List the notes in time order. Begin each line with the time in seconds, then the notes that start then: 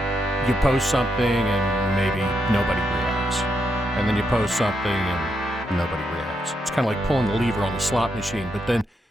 Already playing: G1 G2 G3 B3 D4 B4
1.89 C5
2.18 B1 B2 G3 B3 D4 D5
3.05 E5
3.33 D5
3.91 E5
4.20 D5
4.49 C2 C3 G3 A3 E4 C5
5.66 D3 F#3 C4 D#4 A4
5.95 B4
6.26 A4
6.57 G4
6.87 G1 G2 G3 B3 D4 A4
8.10 G4
8.18 A4
8.25 G4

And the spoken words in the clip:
You post something and maybe nobody reacts and then you post something and nobody reacts. It's kind of like pulling the lever on the slot machine, but then